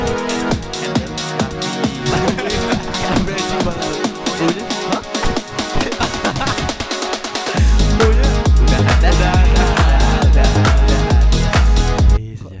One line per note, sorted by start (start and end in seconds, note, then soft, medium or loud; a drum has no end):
0.00 0.11 E3 medium
0.00 0.11 G#3 medium
0.00 0.12 B3 medium
0.00 0.12 A#4 medium
0.07 closed hi-hat medium
0.18 0.34 E3 medium
0.18 0.34 G#3 medium
0.18 0.34 B3 medium
0.18 0.34 A#4 medium
0.18 closed hi-hat soft
0.29 open hi-hat loud
0.40 0.48 E3 medium
0.40 0.48 G#3 medium
0.40 0.48 B3 medium
0.40 0.48 A#4 medium
0.40 closed hi-hat soft
0.51 0.66 D#3 medium
0.51 0.66 F#3 medium
0.51 0.67 A#3 medium
0.51 0.66 F#4 medium
0.51 kick loud
0.51 snare soft
0.51 closed hi-hat medium
0.51 tambourine soft
0.62 closed hi-hat soft
0.62 tambourine soft
0.73 0.88 D#3 medium
0.73 0.89 F#3 medium
0.73 0.89 A#3 medium
0.73 0.89 F#4 medium
0.73 open hi-hat loud
0.73 tambourine medium
0.84 closed hi-hat soft
0.84 tambourine soft
0.95 1.11 D#3 medium
0.95 1.11 F#3 medium
0.95 1.11 A#3 medium
0.95 1.11 F#4 medium
0.95 kick loud
0.95 snare medium
0.95 closed hi-hat medium
0.95 tambourine soft
1.07 closed hi-hat soft
1.07 tambourine soft
1.17 1.33 D#3 medium
1.17 1.33 F#3 medium
1.17 1.33 A#3 medium
1.17 1.33 F#4 medium
1.17 open hi-hat loud
1.17 tambourine medium
1.29 closed hi-hat soft
1.29 tambourine soft
1.39 1.47 D#3 medium
1.39 1.47 F#3 medium
1.39 1.47 A#3 medium
1.39 1.47 F#4 medium
1.39 kick loud
1.39 snare medium
1.39 closed hi-hat medium
1.39 tambourine soft
1.50 1.66 D#3 medium
1.50 1.66 F#3 medium
1.50 1.66 A#3 medium
1.50 1.66 F#4 medium
1.50 closed hi-hat medium
1.50 tambourine soft
1.62 open hi-hat loud
1.62 tambourine medium
1.72 1.88 D#3 medium
1.72 1.88 F#3 medium
1.72 1.88 A#3 medium
1.72 1.88 F#4 medium
1.72 closed hi-hat medium
1.72 tambourine soft
1.84 kick loud
1.84 snare medium
1.84 open hi-hat medium
1.84 tambourine soft
1.95 2.10 D#3 medium
1.95 2.10 F#3 medium
1.95 2.10 A#3 medium
1.95 2.10 F#4 medium
1.95 closed hi-hat soft
1.95 tambourine soft
2.06 open hi-hat loud
2.06 tambourine medium
2.17 2.25 D#3 medium
2.17 2.25 F#3 medium
2.17 2.25 A#3 medium
2.17 2.25 F#4 medium
2.17 closed hi-hat soft
2.17 tambourine soft
2.28 2.43 D#3 medium
2.28 2.43 F#3 medium
2.28 2.43 A#3 medium
2.28 2.43 F#4 medium
2.28 kick loud
2.28 snare medium
2.28 closed hi-hat medium
2.28 tambourine soft
2.39 closed hi-hat medium
2.39 tambourine soft
2.50 2.65 D#3 medium
2.50 2.65 F#3 medium
2.50 2.65 A#3 medium
2.50 2.65 F#4 medium
2.50 open hi-hat loud
2.50 tambourine medium
2.61 closed hi-hat medium
2.61 tambourine soft
2.72 2.88 D#3 medium
2.72 2.88 F#3 medium
2.72 2.88 A#3 medium
2.72 2.88 F#4 medium
2.72 kick loud
2.72 snare medium
2.72 closed hi-hat medium
2.72 tambourine soft
2.83 closed hi-hat medium
2.83 tambourine soft
2.94 3.10 D#3 medium
2.94 3.10 F#3 medium
2.94 3.10 A#3 medium
2.94 3.10 F#4 medium
2.94 open hi-hat loud
2.94 tambourine medium
3.05 closed hi-hat soft
3.05 tambourine soft
3.16 3.24 D#3 medium
3.16 3.24 F#3 medium
3.16 3.24 G#3 medium
3.16 3.24 F#4 loud
3.16 kick loud
3.16 snare medium
3.16 closed hi-hat medium
3.16 tambourine soft
3.27 3.43 D#3 medium
3.27 3.43 F#3 medium
3.27 3.43 G#3 medium
3.27 3.43 F#4 medium
3.27 closed hi-hat soft
3.27 tambourine soft
3.38 open hi-hat loud
3.38 tambourine medium
3.49 3.65 D#3 medium
3.49 3.65 F#3 medium
3.49 3.65 G#3 medium
3.49 3.65 F#4 medium
3.49 closed hi-hat medium
3.49 tambourine soft
3.60 kick loud
3.60 snare medium
3.60 closed hi-hat medium
3.60 tambourine soft
3.71 3.87 D#3 medium
3.71 3.87 F#3 medium
3.71 3.87 G#3 medium
3.71 3.87 F#4 medium
3.71 closed hi-hat soft
3.71 tambourine soft
3.82 open hi-hat loud
3.82 tambourine medium
3.93 4.01 D#3 medium
3.93 4.01 F#3 medium
3.93 4.01 G#3 medium
3.93 4.01 F#4 medium
3.93 closed hi-hat medium
3.93 tambourine soft
4.04 4.20 D#3 medium
4.04 4.20 F#3 medium
4.04 4.20 G#3 medium
4.04 4.20 F#4 medium
4.04 kick loud
4.04 snare medium
4.04 closed hi-hat loud
4.04 tambourine soft
4.15 closed hi-hat medium
4.15 tambourine soft
4.26 4.42 D#3 medium
4.26 4.42 F#3 medium
4.26 4.42 G#3 medium
4.26 4.42 F#4 medium
4.26 snare medium
4.26 open hi-hat loud
4.26 tambourine medium
4.37 closed hi-hat medium
4.37 tambourine soft
4.48 4.64 D#3 medium
4.48 4.64 F#3 medium
4.48 4.64 G#3 medium
4.48 4.64 F#4 medium
4.48 kick loud
4.48 snare medium
4.48 closed hi-hat loud
4.48 tambourine soft
4.59 closed hi-hat medium
4.59 tambourine soft
4.70 4.86 D#3 medium
4.70 4.86 F#3 medium
4.70 4.86 G#3 medium
4.70 4.86 F#4 medium
4.70 snare medium
4.70 open hi-hat loud
4.70 tambourine medium
4.81 closed hi-hat medium
4.81 tambourine soft
4.92 5.00 D#3 medium
4.92 5.00 F#3 medium
4.92 5.00 G#3 medium
4.92 5.00 F#4 medium
4.92 kick loud
4.92 snare medium
4.92 closed hi-hat loud
4.92 tambourine soft
5.03 5.19 D#3 medium
5.03 5.19 F#3 medium
5.03 5.19 G#3 medium
5.03 5.19 F#4 medium
5.03 closed hi-hat medium
5.03 tambourine soft
5.15 snare medium
5.15 open hi-hat loud
5.15 tambourine medium
5.26 5.41 D#3 medium
5.26 5.41 F#3 medium
5.26 5.41 G#3 loud
5.26 5.41 F#4 medium
5.26 closed hi-hat medium
5.26 tambourine soft
5.36 kick loud
5.36 snare medium
5.36 open hi-hat medium
5.36 tambourine soft
5.48 5.63 D#3 medium
5.48 5.63 F#3 medium
5.48 5.63 G#3 medium
5.48 5.63 F#4 medium
5.48 closed hi-hat medium
5.48 tambourine soft
5.59 snare medium
5.59 open hi-hat loud
5.59 tambourine medium
5.70 5.78 D#3 medium
5.70 5.78 F#3 medium
5.70 5.78 G#3 medium
5.70 5.78 F#4 medium
5.70 closed hi-hat medium
5.70 tambourine soft
5.81 5.96 C#3 medium
5.81 5.96 F#3 medium
5.81 5.96 G#3 medium
5.81 5.96 F#4 medium
5.81 kick loud
5.81 snare medium
5.81 closed hi-hat medium
5.81 tambourine soft
5.92 snare medium
5.92 closed hi-hat medium
5.92 tambourine soft
6.03 6.18 C#3 medium
6.03 6.18 F#3 medium
6.03 6.18 G#3 medium
6.03 6.18 F#4 medium
6.03 snare medium
6.03 open hi-hat loud
6.03 tambourine medium
6.14 snare medium
6.14 closed hi-hat medium
6.14 tambourine soft
6.25 6.40 C#3 medium
6.25 6.40 F#3 medium
6.25 6.40 G#3 loud
6.25 6.40 F#4 medium
6.25 kick loud
6.25 snare medium
6.25 closed hi-hat medium
6.25 tambourine soft
6.36 snare medium
6.36 closed hi-hat medium
6.36 tambourine soft
6.47 6.62 C#3 medium
6.47 6.62 F#3 medium
6.47 6.62 G#3 medium
6.47 6.62 F#4 medium
6.47 snare loud
6.47 open hi-hat loud
6.47 tambourine medium
6.58 snare medium
6.58 closed hi-hat medium
6.58 tambourine soft
6.69 6.77 C#3 medium
6.69 6.77 F#3 loud
6.69 6.77 G#3 medium
6.69 6.77 F#4 medium
6.69 kick loud
6.69 snare loud
6.69 closed hi-hat loud
6.69 tambourine soft
6.80 6.95 C#3 medium
6.80 6.95 F#3 medium
6.80 6.96 G#3 medium
6.80 6.95 F#4 medium
6.80 snare medium
6.80 closed hi-hat medium
6.80 tambourine soft
6.91 snare loud
6.91 open hi-hat loud
6.91 tambourine medium
7.02 7.18 C#3 medium
7.02 7.18 F#3 medium
7.02 7.18 G#3 medium
7.02 7.18 F#4 medium
7.02 snare loud
7.02 closed hi-hat medium
7.02 tambourine soft
7.13 kick loud
7.13 snare loud
7.13 closed hi-hat loud
7.13 tambourine soft
7.24 7.39 C#3 medium
7.24 7.39 F#3 medium
7.24 7.40 G#3 medium
7.24 7.39 F#4 medium
7.24 snare loud
7.24 closed hi-hat medium
7.24 tambourine soft
7.35 snare loud
7.35 open hi-hat loud
7.35 tambourine medium
7.46 7.54 C#3 medium
7.46 7.54 F#3 medium
7.46 7.54 G#3 medium
7.46 7.54 F#4 medium
7.46 snare loud
7.46 open hi-hat medium
7.46 tambourine soft
7.57 7.73 D#3 medium
7.57 7.73 G#3 medium
7.57 7.73 A#3 loud
7.57 7.73 G#4 medium
7.57 kick loud
7.57 closed hi-hat loud
7.57 crash loud
7.57 tambourine soft
7.68 closed hi-hat medium
7.68 tambourine soft
7.79 7.95 G#1 loud
7.79 7.95 D#3 medium
7.79 7.95 G#3 medium
7.79 7.95 A#3 loud
7.79 7.95 G#4 medium
7.79 open hi-hat loud
7.79 tambourine medium
7.90 closed hi-hat medium
7.90 tambourine soft
8.01 8.17 D#3 medium
8.01 8.17 G#3 medium
8.01 8.17 A#3 medium
8.01 8.17 G#4 medium
8.01 kick loud
8.01 clap loud
8.01 closed hi-hat loud
8.01 tambourine soft
8.12 closed hi-hat medium
8.12 tambourine soft
8.23 8.39 G#1 medium
8.23 8.39 D#3 medium
8.23 8.39 G#3 medium
8.23 8.39 A#3 medium
8.23 8.39 G#4 medium
8.23 open hi-hat loud
8.23 tambourine medium
8.34 closed hi-hat medium
8.34 tambourine soft
8.45 8.53 D#3 medium
8.45 8.53 G#3 medium
8.45 8.53 A#3 medium
8.45 8.53 G#4 medium
8.45 kick loud
8.45 closed hi-hat loud
8.45 tambourine soft
8.56 8.72 D#3 medium
8.56 8.72 G#3 medium
8.56 8.72 A#3 medium
8.56 8.72 G#4 medium
8.56 closed hi-hat medium
8.56 tambourine soft
8.68 8.76 G#1 medium
8.68 open hi-hat loud
8.68 tambourine medium
8.79 8.95 G#2 medium
8.79 8.94 D#3 loud
8.79 8.94 G#3 medium
8.79 8.94 A#3 medium
8.79 8.94 G#4 medium
8.79 closed hi-hat medium
8.79 tambourine soft
8.90 kick loud
8.90 clap loud
8.90 closed hi-hat loud
8.90 tambourine soft
9.01 9.16 D#3 medium
9.01 9.16 G#3 medium
9.01 9.16 A#3 loud
9.01 9.16 G#4 medium
9.01 closed hi-hat medium
9.01 tambourine soft
9.12 9.28 G#1 medium
9.12 open hi-hat loud
9.12 tambourine medium
9.23 9.31 D#3 medium
9.23 9.31 G#3 medium
9.23 9.31 A#3 medium
9.23 9.31 G#4 medium
9.23 closed hi-hat medium
9.23 tambourine soft
9.34 9.49 D#3 medium
9.34 9.49 G#3 medium
9.34 9.49 A#3 medium
9.34 9.49 G#4 medium
9.34 kick loud
9.34 closed hi-hat medium
9.34 tambourine soft
9.45 closed hi-hat medium
9.45 tambourine soft
9.56 9.72 G#1 loud
9.56 9.71 D#3 medium
9.56 9.71 G#3 medium
9.56 9.71 A#3 medium
9.56 9.71 G#4 medium
9.56 open hi-hat loud
9.56 tambourine medium
9.67 closed hi-hat medium
9.67 tambourine soft
9.78 9.93 D#3 medium
9.78 9.93 G#3 medium
9.78 9.93 A#3 medium
9.78 9.93 G#4 medium
9.78 kick loud
9.78 clap loud
9.78 closed hi-hat loud
9.78 tambourine soft
9.89 closed hi-hat medium
9.89 tambourine soft
10.00 10.16 G#1 medium
10.00 10.15 D#3 medium
10.00 10.15 G#3 medium
10.00 10.15 A#3 medium
10.00 10.15 G#4 medium
10.00 open hi-hat loud
10.00 tambourine medium
10.11 closed hi-hat medium
10.11 tambourine soft
10.22 10.30 D#3 medium
10.22 10.30 G#3 medium
10.22 10.30 A#3 medium
10.22 10.30 G#4 medium
10.22 kick loud
10.22 closed hi-hat loud
10.22 tambourine soft
10.33 10.48 D#3 medium
10.33 10.48 G#3 medium
10.33 10.48 A#3 medium
10.33 10.48 G#4 medium
10.33 closed hi-hat medium
10.33 tambourine soft
10.44 10.52 G#1 medium
10.44 open hi-hat loud
10.44 tambourine medium
10.55 10.71 G#2 medium
10.55 10.71 D#3 medium
10.55 10.70 G#3 medium
10.55 10.70 A#3 medium
10.55 10.70 G#4 medium
10.55 closed hi-hat medium
10.55 tambourine soft
10.66 kick loud
10.66 clap loud
10.66 closed hi-hat medium
10.66 tambourine soft
10.77 10.92 D#3 medium
10.77 10.93 G#3 loud
10.77 10.92 A#3 medium
10.77 10.93 G#4 medium
10.77 closed hi-hat medium
10.77 tambourine soft
10.88 11.04 G#1 medium
10.88 open hi-hat loud
10.88 tambourine medium
10.99 11.07 D#3 medium
10.99 11.07 G#3 medium
10.99 11.07 A#3 medium
10.99 11.07 G#4 medium
10.99 closed hi-hat medium
10.99 tambourine soft
11.10 11.26 E3 medium
11.10 11.26 G#3 medium
11.10 11.25 B3 medium
11.10 11.26 G#4 medium
11.10 kick loud
11.10 closed hi-hat medium
11.10 tambourine soft
11.21 closed hi-hat medium
11.21 tambourine soft
11.32 11.48 E1 medium
11.32 11.48 E3 medium
11.32 11.48 G#3 loud
11.32 11.48 B3 medium
11.32 11.48 G#4 medium
11.32 open hi-hat loud
11.32 tambourine medium
11.43 closed hi-hat medium
11.43 tambourine soft
11.54 11.70 E3 medium
11.54 11.70 G#3 medium
11.54 11.70 B3 loud
11.54 11.70 G#4 medium
11.54 kick loud
11.54 clap loud
11.54 closed hi-hat medium
11.54 tambourine soft
11.65 closed hi-hat soft
11.65 tambourine soft
11.76 11.92 E1 medium
11.76 11.92 E3 medium
11.76 11.92 G#3 medium
11.76 11.92 B3 medium
11.76 11.92 G#4 medium
11.76 open hi-hat loud
11.76 tambourine medium
11.87 closed hi-hat medium
11.87 tambourine soft
11.98 12.06 E3 medium
11.98 12.06 G#3 medium
11.98 12.06 B3 loud
11.98 12.06 G#4 medium
11.98 kick loud
11.98 closed hi-hat medium
11.98 tambourine soft
12.09 12.18 E3 medium
12.09 12.18 G#3 medium
12.09 12.18 B3 medium
12.09 12.18 G#4 medium
12.09 closed hi-hat medium
12.09 tambourine soft